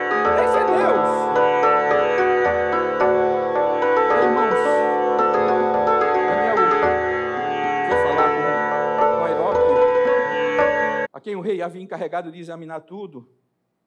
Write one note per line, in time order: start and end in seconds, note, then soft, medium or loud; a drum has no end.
0.00 0.13 D2 medium
0.00 0.72 A2 medium
0.00 1.30 D3 medium
0.00 0.80 E4 medium
0.00 0.67 F#4 medium
0.00 0.10 G#4 medium
0.00 0.19 B4 medium
0.11 2.45 D2 medium
0.11 0.31 G#4 medium
0.25 0.60 A4 medium
0.25 tabla na medium
0.25 tabla ge medium
0.38 1.35 B4 medium
0.54 1.69 G#4 medium
0.68 2.17 F#4 medium
0.73 3.03 A2 medium
0.80 2.72 E4 medium
0.80 tabla tin medium
0.95 4.65 D4 medium
1.30 1.87 D3 medium
1.35 3.81 B4 medium
1.35 tabla na medium
1.63 1.96 A4 loud
1.63 tabla na medium
1.87 3.62 D3 medium
1.87 4.02 G#4 medium
1.87 tabla na medium
1.87 tabla ge medium
2.18 2.44 F#4 medium
2.18 tabla ge medium
2.44 4.77 D2 medium
2.44 2.99 F#4 medium
2.44 tabla na medium
2.44 tabla ge medium
2.72 6.20 E4 medium
2.72 tabla te medium
3.00 4.21 F#4 medium
3.00 tabla na loud
3.00 tabla ge medium
3.04 5.35 A2 medium
3.55 tabla na medium
3.62 4.18 D3 medium
3.82 4.51 B4 medium
3.96 4.16 A4 medium
4.10 4.43 G#4 medium
4.10 tabla na medium
4.10 tabla ge medium
4.18 5.91 D3 medium
4.18 5.48 F#4 medium
4.37 5.18 A4 medium
4.51 7.26 B4 medium
4.65 8.38 D4 medium
4.65 tabla tin medium
4.78 8.53 D2 medium
5.18 5.40 A4 medium
5.18 tabla te medium
5.33 6.84 A2 medium
5.33 5.93 G#4 medium
5.33 tabla te medium
5.47 6.14 F#4 medium
5.47 tabla ke medium
5.60 tabla te medium
5.74 tabla na medium
5.74 tabla ge medium
5.87 6.07 A4 medium
5.91 6.51 D3 medium
6.01 6.63 G#4 medium
6.01 tabla ge medium
6.14 6.83 F#4 medium
6.28 tabla na medium
6.28 tabla ge medium
6.51 7.40 D3 medium
6.56 6.77 A4 loud
6.56 tabla te medium
6.71 8.24 G#4 medium
6.83 9.11 A2 medium
6.83 10.10 F#4 medium
6.83 tabla na loud
6.83 tabla ge medium
7.37 7.97 D3 medium
7.37 tabla te medium
7.51 tabla te medium
7.64 tabla ke medium
7.78 tabla te medium
7.91 8.12 B4 medium
7.91 tabla na medium
7.91 tabla ge medium
7.97 9.69 D3 medium
8.12 9.54 B4 medium
8.18 9.01 A4 medium
8.44 tabla tin medium
8.54 10.79 D2 medium
8.71 tabla na medium
8.98 11.07 A4 medium
8.98 tabla na medium
9.11 11.07 A2 medium
9.25 tabla na medium
9.52 9.60 B4 medium
9.52 tabla na medium
9.52 tabla ge medium
9.61 9.68 B4 medium
9.69 10.24 D3 medium
9.69 9.75 B4 medium
9.76 9.81 B4 medium
9.76 tabla te medium
9.81 9.88 B4 medium
9.88 9.94 B4 medium
9.95 11.07 B4 medium
10.05 10.60 C#5 medium
10.05 tabla te medium
10.19 tabla te medium
10.24 11.07 D3 medium
10.32 tabla ke medium
10.46 tabla te medium
10.59 11.07 C#5 medium
10.59 tabla na loud
10.59 tabla ge medium
10.80 11.07 D2 medium